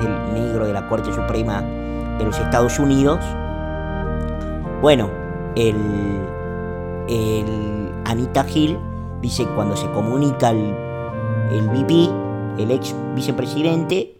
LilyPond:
<<
  \new Staff \with { instrumentName = "Pipe organ" } { \time 4/4 \key bes \major \tempo 4 = 52 <bes' d'' f''>4 <bes' d'' f''>4 <bes' ees'' g''>4. ees''8 | <f' a' c''>2.~ <f' a' c''>8 r8 | <f' bes' d''>4. c''8 <d' g' bes'>2 | }
  \new Staff \with { instrumentName = "Pipe organ" } { \clef bass \time 4/4 \key bes \major << { bes,16 d'16 bes16 d'16 bes16 d16 d'16 bes16 ees,16 ees'16 g16 bes16 ees'16 g16 bes16 ees'16 | f,16 c'16 f16 a16 c'16 f16 a16 c'16 c16 c'16 f16 a16 c'16 f16 a16 c'16 | d8 c8 bes,8 a,8 g,8 bes,8 c8 d8 | } \\ { bes,,2 ees,,2 | f,,1 | r1 | } >> }
>>